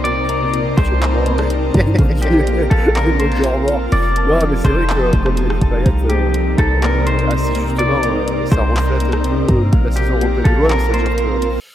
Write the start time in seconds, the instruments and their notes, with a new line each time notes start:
Already playing: 808-style bass C2, ambient pad C3 C4 D#4 A#4 D5, harp A#3 A#5, synth texture D#4 C5
0.04 harp C3, clean electric guitar D5, synth texture A5, closed hi-hat
0.29 harp A#5, closed hi-hat
0.54 closed hi-hat
0.77 808-style bass C2, harp C3, clean electric guitar C5, kick, cross-stick, closed hi-hat
1.02 harp A#5, clap, closed hi-hat
1.26 harp A#3, closed hi-hat
1.38 cross-stick, closed hi-hat
1.50 harp C3, closed hi-hat
1.74 808-style bass G2, harp A#5, kick, closed hi-hat
1.98 808-style bass A#1, synth texture C4 A#4 F5, ambient pad F4, harp F5, kick, closed hi-hat
2.22 harp C4, clean electric guitar G4, closed hi-hat
2.47 harp A#3, closed hi-hat
2.70 808-style bass A#1, clean electric guitar A4, harp F5, kick, cross-stick, closed hi-hat
2.95 harp C4, clean electric guitar A#4, clap, closed hi-hat
3.20 harp A#3, clean electric guitar C5, closed hi-hat
3.32 closed hi-hat
3.44 closed hi-hat
3.68 harp C4, closed hi-hat
3.92 808-style bass F1, ambient pad F3 C4 D#4 G4 A4, harp F3, synth texture D#4 A4, clean electric guitar D5, closed hi-hat
4.16 harp A5, closed hi-hat
4.41 closed hi-hat
4.64 808-style bass F1, harp F3, clean electric guitar C5, kick, cross-stick, closed hi-hat
4.89 harp A5, clap, closed hi-hat
5.13 808-style bass F1, harp A3, kick, closed hi-hat
5.26 cross-stick
5.37 harp F3, closed hi-hat
5.50 cross-stick
5.61 808-style bass F1, harp A5, kick, closed hi-hat
5.85 808-style bass C2, ambient pad C3 A#4 D5, synth texture C4 D#4 A#4, harp A#5, kick, closed hi-hat
6.09 harp A#3, clean electric guitar G4, closed hi-hat
6.34 harp C3, closed hi-hat
6.58 808-style bass C2, clean electric guitar A4, harp A#5, kick, cross-stick, closed hi-hat
6.82 harp A#3, clean electric guitar A#4, clap, closed hi-hat
7.07 harp C3, clean electric guitar C5, closed hi-hat
7.19 closed hi-hat
7.31 closed hi-hat
7.55 harp A#3, closed hi-hat
7.78 harp C3, clean electric guitar D5, closed hi-hat
8.03 harp A#5, closed hi-hat
8.28 closed hi-hat
8.51 808-style bass C2, harp C3, clean electric guitar C5, kick, cross-stick, closed hi-hat
8.76 harp A#5, clap, closed hi-hat
9.00 harp A#3, closed hi-hat
9.12 cross-stick, closed hi-hat
9.24 harp C3, closed hi-hat
9.48 808-style bass G2, harp A#5, kick, closed hi-hat
9.72 808-style bass A#1, ambient pad F4 A#4, harp F5, synth texture F5, kick, closed hi-hat
9.96 harp C4, clean electric guitar G4, closed hi-hat
10.21 harp A#3, closed hi-hat
10.44 808-style bass A#1, clean electric guitar A4, harp F5, kick, cross-stick, closed hi-hat
10.69 harp C4, clean electric guitar A#4, clap, closed hi-hat
10.94 harp A#3, clean electric guitar C5, closed hi-hat
11.06 closed hi-hat
11.18 closed hi-hat
11.42 harp C4, closed hi-hat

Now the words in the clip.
Du coup, ils ont eu pitié de moi et ils m'ont dit, au revoir. Non, mais c'est vrai que, comme il a dit Payet, euh, euh, assez justement, euh, ça reflète un peu la saison européenne de l'OM, c'est-à-dire que